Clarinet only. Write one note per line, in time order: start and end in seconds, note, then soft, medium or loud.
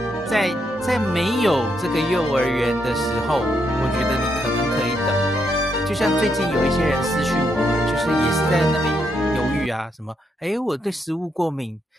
0.00 0.12 G4 medium
0.14 0.19 D#4 medium
0.26 0.53 D4 soft
0.53 0.65 C4 soft
0.80 1.82 A4 medium
1.84 2.23 A#4 medium
2.24 2.36 C5 medium
2.36 2.65 D5 medium
2.63 2.89 A#4 medium
2.90 3.29 A#4 medium
3.28 3.40 G4 medium
3.41 3.52 F4 medium
3.67 3.92 D#4 medium
3.93 4.18 C5 medium
4.19 4.46 D#5 medium
4.44 4.70 D5 medium
4.71 4.82 C5 medium
4.97 5.37 A#4 medium
5.36 5.48 C5 medium
5.49 5.73 D5 medium
5.74 5.85 A#4 medium
6.01 6.38 A#4 medium
6.39 6.45 G4 medium
6.52 6.90 F4 medium
6.92 7.06 G4 medium
7.05 7.29 A4 medium
7.30 7.55 F4 medium
7.57 7.94 F4 medium
7.94 8.07 D4 medium
8.07 8.47 G4 medium
8.46 8.60 A4 medium
8.59 8.87 A#4 medium
8.85 8.98 G4 medium
8.99 9.05 F4 medium
9.12 9.47 D#4 medium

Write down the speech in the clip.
在在没有这个幼儿园的时候，我觉得你可能可以等。就像最近有一些人私讯我嘛，就是也是在那边犹豫啊，什么，哎，我对食物过敏，